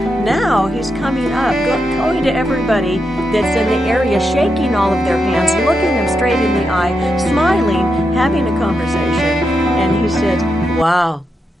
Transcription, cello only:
0, 0, Header, 1, 2, 480
1, 0, Start_track
1, 0, Tempo, 480000
1, 1503, Time_signature, 4, 2, 24, 8
1, 10818, End_track
2, 0, Start_track
2, 0, Title_t, "Cello"
2, 0, Program_c, 0, 42
2, 0, Note_on_c, 0, 57, 85
2, 306, Note_off_c, 0, 57, 0
2, 541, Note_on_c, 0, 55, 76
2, 787, Note_on_c, 0, 57, 77
2, 802, Note_off_c, 0, 55, 0
2, 1030, Note_on_c, 0, 59, 89
2, 1045, Note_off_c, 0, 57, 0
2, 1508, Note_on_c, 0, 62, 102
2, 1523, Note_off_c, 0, 59, 0
2, 1748, Note_on_c, 0, 60, 92
2, 1763, Note_off_c, 0, 62, 0
2, 2226, Note_off_c, 0, 60, 0
2, 2458, Note_on_c, 0, 59, 83
2, 2702, Note_on_c, 0, 57, 74
2, 2717, Note_off_c, 0, 59, 0
2, 2944, Note_on_c, 0, 59, 85
2, 2959, Note_off_c, 0, 57, 0
2, 3425, Note_on_c, 0, 62, 100
2, 3440, Note_off_c, 0, 59, 0
2, 3664, Note_off_c, 0, 62, 0
2, 3671, Note_on_c, 0, 60, 91
2, 4114, Note_off_c, 0, 60, 0
2, 4383, Note_on_c, 0, 57, 80
2, 4631, Note_on_c, 0, 59, 80
2, 4646, Note_off_c, 0, 57, 0
2, 4868, Note_on_c, 0, 60, 90
2, 4883, Note_off_c, 0, 59, 0
2, 5341, Note_on_c, 0, 64, 103
2, 5356, Note_off_c, 0, 60, 0
2, 5585, Note_on_c, 0, 62, 94
2, 5600, Note_off_c, 0, 64, 0
2, 6064, Note_off_c, 0, 62, 0
2, 6304, Note_on_c, 0, 60, 102
2, 6545, Note_on_c, 0, 52, 86
2, 6560, Note_off_c, 0, 60, 0
2, 6784, Note_on_c, 0, 54, 93
2, 6800, Note_off_c, 0, 52, 0
2, 7261, Note_on_c, 0, 59, 94
2, 7276, Note_off_c, 0, 54, 0
2, 7494, Note_on_c, 0, 57, 86
2, 7509, Note_off_c, 0, 59, 0
2, 7979, Note_off_c, 0, 57, 0
2, 8222, Note_on_c, 0, 55, 81
2, 8448, Note_on_c, 0, 57, 81
2, 8462, Note_off_c, 0, 55, 0
2, 8692, Note_on_c, 0, 59, 96
2, 8707, Note_off_c, 0, 57, 0
2, 9181, Note_on_c, 0, 62, 112
2, 9196, Note_off_c, 0, 59, 0
2, 9355, Note_off_c, 0, 62, 0
2, 9355, Note_on_c, 0, 62, 68
2, 9425, Note_on_c, 0, 60, 99
2, 9440, Note_off_c, 0, 62, 0
2, 9904, Note_off_c, 0, 60, 0
2, 10143, Note_on_c, 0, 59, 96
2, 10385, Note_on_c, 0, 57, 84
2, 10400, Note_off_c, 0, 59, 0
2, 10631, Note_on_c, 0, 59, 100
2, 10646, Note_off_c, 0, 57, 0
2, 10818, Note_off_c, 0, 59, 0
2, 10818, End_track
0, 0, End_of_file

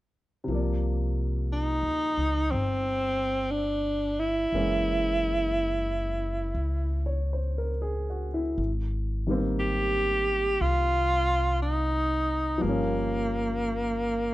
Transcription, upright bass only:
0, 0, Header, 1, 2, 480
1, 0, Start_track
1, 0, Tempo, 1011804
1, 232, Time_signature, 4, 2, 24, 8
1, 6801, End_track
2, 0, Start_track
2, 0, Title_t, "Upright bass"
2, 0, Program_c, 0, 32
2, 228, Note_on_c, 0, 36, 59
2, 855, Note_off_c, 0, 36, 0
2, 867, Note_on_c, 0, 38, 45
2, 1020, Note_off_c, 0, 38, 0
2, 1031, Note_on_c, 0, 37, 51
2, 1183, Note_off_c, 0, 37, 0
2, 1195, Note_on_c, 0, 31, 69
2, 2137, Note_off_c, 0, 31, 0
2, 2146, Note_on_c, 0, 30, 65
2, 3092, Note_off_c, 0, 30, 0
2, 3105, Note_on_c, 0, 37, 65
2, 4049, Note_off_c, 0, 37, 0
2, 4069, Note_on_c, 0, 32, 69
2, 5008, Note_off_c, 0, 32, 0
2, 5032, Note_on_c, 0, 36, 73
2, 5969, Note_off_c, 0, 36, 0
2, 5993, Note_on_c, 0, 31, 63
2, 6779, Note_off_c, 0, 31, 0
2, 6801, End_track
0, 0, End_of_file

